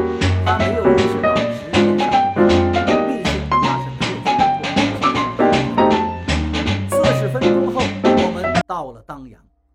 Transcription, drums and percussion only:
0.21 kick, snare, hi-hat pedal
0.46 snare
0.59 brush sweep, kick, snare
0.97 kick, snare, hi-hat pedal
1.35 brush sweep, kick, snare
1.73 kick, snare, hi-hat pedal
1.98 snare
2.11 brush sweep, kick, snare
2.49 kick, snare, hi-hat pedal
2.73 snare
2.86 brush sweep, kick, snare
3.25 kick, snare, hi-hat pedal
3.63 brush sweep, kick, snare
4.00 kick, snare, hi-hat pedal
4.25 snare
4.38 brush sweep, kick, snare
4.63 snare
4.76 kick, snare, hi-hat pedal
5.01 snare
5.14 brush sweep, kick, snare
5.52 kick, snare, hi-hat pedal
5.90 brush sweep, kick, snare
6.28 kick, snare, hi-hat pedal
6.53 snare
6.66 brush sweep, kick, snare
7.03 kick, snare, hi-hat pedal
7.41 brush sweep, kick, snare
7.79 kick, snare, hi-hat pedal
8.04 snare
8.17 brush sweep, kick, snare
8.55 floor tom, hi-hat pedal

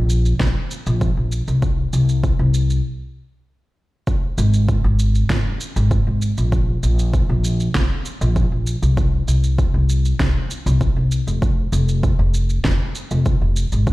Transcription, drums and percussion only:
0.10 shaker
0.26 shaker
0.40 kick, snare, shaker
0.71 shaker
0.87 shaker
1.01 kick, shaker
1.32 shaker
1.48 shaker
1.62 kick, shaker
1.93 shaker
2.09 shaker
2.24 kick, shaker
2.54 shaker
2.70 shaker
4.07 kick, shaker
4.38 shaker
4.54 shaker
4.69 kick, shaker
4.99 shaker
5.15 shaker
5.30 kick, snare, shaker
5.60 shaker
5.76 shaker
5.91 kick, shaker
6.22 shaker
6.38 shaker
6.52 kick, shaker
6.83 shaker
6.99 shaker
7.14 kick, shaker
7.44 shaker
7.60 shaker
7.75 kick, snare, shaker
8.05 shaker
8.21 shaker
8.36 kick, shaker
8.67 shaker
8.83 shaker
8.97 kick, shaker
9.28 shaker
9.44 shaker
9.58 kick, shaker
9.89 shaker
10.05 shaker
10.20 kick, snare, shaker
10.51 shaker
10.67 shaker
10.81 kick, shaker
11.12 shaker
11.28 shaker
11.42 kick, shaker
11.73 shaker
11.89 shaker
12.03 kick, shaker
12.34 shaker
12.50 shaker
12.65 kick, snare, shaker
12.95 shaker
13.11 shaker
13.26 kick, shaker
13.56 shaker
13.72 shaker
13.87 kick, shaker

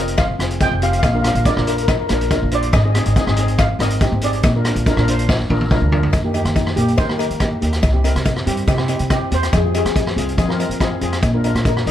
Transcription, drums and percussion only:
0.08 closed hi-hat
0.18 kick, cross-stick, closed hi-hat, cowbell
0.40 cross-stick, closed hi-hat
0.50 closed hi-hat
0.61 kick, closed hi-hat, cowbell
0.82 closed hi-hat
0.93 closed hi-hat
1.03 kick, closed hi-hat, cowbell
1.24 cross-stick, closed hi-hat
1.35 closed hi-hat
1.45 kick, closed hi-hat, cowbell
1.57 cross-stick
1.67 closed hi-hat
1.78 closed hi-hat
1.88 kick, cross-stick, closed hi-hat, cowbell
2.09 cross-stick, closed hi-hat
2.21 closed hi-hat
2.31 kick, closed hi-hat, cowbell
2.51 closed hi-hat
2.62 closed hi-hat
2.73 kick, closed hi-hat, cowbell
2.95 cross-stick, closed hi-hat
3.05 closed hi-hat
3.16 kick, closed hi-hat, cowbell
3.27 cross-stick
3.36 closed hi-hat
3.48 closed hi-hat
3.58 kick, cross-stick, closed hi-hat, cowbell
3.80 cross-stick, closed hi-hat
3.90 closed hi-hat
4.00 kick, closed hi-hat, cowbell
4.21 closed hi-hat
4.33 closed hi-hat
4.43 kick, closed hi-hat, cowbell
4.65 cross-stick, closed hi-hat
4.76 closed hi-hat
4.86 kick, closed hi-hat, cowbell
4.97 cross-stick
5.08 closed hi-hat
5.19 closed hi-hat
5.29 kick, snare, cowbell
5.50 high tom
5.61 high tom
5.71 kick, mid tom, cowbell
5.92 floor tom
6.03 floor tom
6.13 kick, closed hi-hat, cowbell
6.34 closed hi-hat, cowbell
6.45 cross-stick, closed hi-hat
6.56 kick, closed hi-hat, cowbell
6.67 cross-stick
6.77 closed hi-hat
6.88 closed hi-hat
6.98 kick, closed hi-hat, cowbell
7.09 cross-stick
7.19 closed hi-hat, cowbell
7.30 closed hi-hat
7.40 kick, cross-stick, closed hi-hat, cowbell
7.62 closed hi-hat
7.73 cross-stick, closed hi-hat
7.83 kick, closed hi-hat, cowbell
8.04 closed hi-hat, cowbell
8.16 cross-stick, closed hi-hat
8.25 kick, closed hi-hat, cowbell
8.36 cross-stick
8.47 closed hi-hat
8.57 closed hi-hat
8.67 kick, closed hi-hat, cowbell
8.78 cross-stick
8.88 closed hi-hat, cowbell
8.99 closed hi-hat
9.10 kick, cross-stick, closed hi-hat, cowbell
9.32 closed hi-hat
9.43 cross-stick, closed hi-hat
9.53 kick, closed hi-hat, cowbell
9.74 closed hi-hat, cowbell
9.86 cross-stick, closed hi-hat
9.96 kick, closed hi-hat, cowbell
10.07 cross-stick
10.18 closed hi-hat
10.29 closed hi-hat
10.38 kick, closed hi-hat, cowbell
10.50 cross-stick
10.60 closed hi-hat, cowbell
10.71 closed hi-hat
10.80 kick, cross-stick, closed hi-hat, cowbell
11.01 closed hi-hat
11.13 cross-stick, closed hi-hat
11.22 kick, closed hi-hat, cowbell
11.44 closed hi-hat, cowbell
11.55 cross-stick, closed hi-hat
11.65 kick, closed hi-hat, cowbell
11.77 cross-stick
11.87 closed hi-hat

